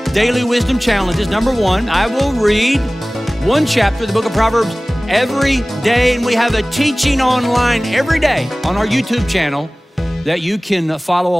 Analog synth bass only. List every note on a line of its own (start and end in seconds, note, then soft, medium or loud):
0.07 0.17 A1 loud
0.33 0.44 A2 medium
0.60 0.71 E2 loud
0.87 0.98 E1 loud
1.00 1.11 E1 medium
1.14 1.35 E2 loud
1.41 1.51 E1 medium
1.54 1.65 E1 loud
1.67 1.78 E2 loud
1.94 2.05 E1 loud
2.21 2.31 E2 medium
2.48 2.58 E1 medium
2.75 2.85 A1 loud
3.01 3.12 A2 loud
3.15 3.25 A2 medium
3.28 3.49 A1 loud
3.55 3.65 A2 loud
3.68 3.79 A2 loud
3.82 3.92 A1 loud
4.08 4.19 A2 loud
4.35 4.46 A1 medium
4.62 4.73 A2 medium
4.89 4.99 G#1 loud
5.16 5.26 G#2 loud
5.29 5.40 G#2 loud
5.42 5.64 G#1 loud
5.69 5.80 G#2 loud
5.83 5.93 G#2 loud
5.96 6.07 G#1 loud
6.23 6.33 G#2 loud
6.50 6.60 G#1 medium
6.76 6.87 G#2 medium
7.03 7.14 A1 loud
7.30 7.40 A2 loud
7.43 7.54 A2 loud
7.57 7.78 A1 loud
7.83 7.94 A2 loud
7.97 8.07 A2 loud
8.10 8.21 B1 loud
8.37 8.48 B2 medium
8.64 8.85 B1 medium
8.91 9.01 B2 loud
9.17 9.32 E2 loud
9.98 10.23 E2 loud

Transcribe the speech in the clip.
daily wisdom challenges. Number one, I will read one chapter of the book of Proverbs every day, and we have a teaching online every day on our YouTube channel that you can follow